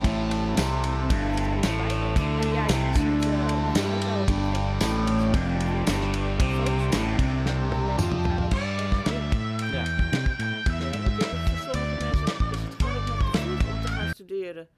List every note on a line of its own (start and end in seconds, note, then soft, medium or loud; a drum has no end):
0.03 0.54 A1 medium
0.03 0.56 A2 medium
0.03 4.24 E3 medium
0.03 4.24 A3 medium
0.03 4.24 C4 medium
0.03 4.24 E4 medium
0.03 4.23 A4 medium
0.03 kick loud
0.03 ride medium
0.31 ride medium
0.57 1.07 C2 medium
0.57 1.10 C3 medium
0.57 snare loud
0.57 ride medium
0.57 tambourine medium
0.84 ride medium
1.10 1.60 G1 medium
1.10 1.63 G2 loud
1.10 kick medium
1.10 ride medium
1.37 ride medium
1.63 2.13 A1 medium
1.63 2.16 A2 loud
1.63 snare loud
1.63 ride medium
1.63 tambourine medium
1.90 ride medium
2.16 2.65 D2 medium
2.16 2.68 D3 loud
2.16 kick loud
2.16 ride medium
2.42 ride medium
2.69 2.94 C2 medium
2.69 2.95 C3 loud
2.69 snare loud
2.69 ride loud
2.69 tambourine medium
2.96 3.71 D2 medium
2.96 3.74 D3 loud
2.96 kick loud
2.96 ride medium
3.23 ride medium
3.49 ride medium
3.75 4.24 G2 loud
3.75 4.27 G3 loud
3.75 snare loud
3.75 ride medium
3.75 tambourine medium
4.02 ride medium
4.28 4.77 G1 medium
4.28 4.80 G2 medium
4.28 8.49 D3 medium
4.28 8.49 G3 medium
4.28 8.49 D4 medium
4.28 8.49 G4 medium
4.28 6.38 D5 medium
4.28 kick loud
4.28 ride medium
4.55 ride medium
4.81 5.31 A1 medium
4.81 5.33 A2 loud
4.81 snare loud
4.81 ride medium
4.81 tambourine medium
5.07 ride medium
5.33 5.83 F1 loud
5.33 5.85 F2 loud
5.33 kick loud
5.33 ride medium
5.60 ride medium
5.86 6.37 G1 medium
5.86 6.38 G2 loud
5.86 snare loud
5.86 ride medium
5.86 tambourine medium
6.01 snare soft
6.14 ride medium
6.39 6.89 C2 medium
6.39 6.92 C3 medium
6.39 8.51 E5 medium
6.39 kick loud
6.39 ride medium
6.66 ride medium
6.92 7.18 A1 medium
6.92 7.18 A2 loud
6.92 snare loud
6.92 ride medium
6.92 tambourine medium
7.18 7.95 C2 medium
7.18 7.97 C3 loud
7.18 kick loud
7.18 ride medium
7.46 snare medium
7.72 high tom medium
7.98 8.49 F2 medium
7.98 8.51 F3 loud
7.98 mid tom medium
7.98 tambourine medium
8.12 mid tom medium
8.25 floor tom loud
8.38 floor tom medium
8.51 8.99 G2 medium
8.51 9.08 D5 medium
8.51 kick medium
8.51 crash medium
8.79 ride medium
8.92 kick medium
8.92 snare soft
9.06 9.30 D2 medium
9.06 9.62 E5 medium
9.06 snare loud
9.06 ride medium
9.32 9.68 A2 medium
9.32 kick medium
9.32 ride medium
9.59 10.42 G5 loud
9.59 ride medium
9.73 10.08 E2 medium
9.86 ride medium
9.99 kick medium
10.12 10.24 C3 medium
10.12 snare loud
10.12 ride medium
10.26 kick medium
10.39 10.51 A2 medium
10.39 10.69 G5 medium
10.39 ride medium
10.66 10.90 E2 medium
10.66 11.21 E5 medium
10.66 kick loud
10.66 ride medium
10.80 snare soft
10.93 11.17 G#2 medium
10.93 ride medium
11.06 kick medium
11.21 11.71 E5 medium
11.21 snare loud
11.21 ride medium
11.32 11.56 E2 medium
11.47 kick medium
11.47 ride medium
11.74 11.97 D2 medium
11.74 12.50 D5 medium
11.74 ride medium
12.00 12.12 D2 medium
12.00 ride medium
12.14 12.25 D2 medium
12.14 kick medium
12.27 snare loud
12.27 ride medium
12.40 12.64 A1 medium
12.40 kick medium
12.54 ride medium
12.80 13.28 G1 medium
12.80 13.34 D5 medium
12.80 kick loud
12.80 ride medium
13.07 ride medium
13.21 kick medium
13.34 13.58 D2 medium
13.34 13.89 E5 medium
13.34 snare loud
13.34 ride medium
13.60 13.96 A1 medium
13.60 kick medium
13.60 ride medium
13.87 14.13 G5 medium
13.87 ride medium
14.01 14.13 E2 medium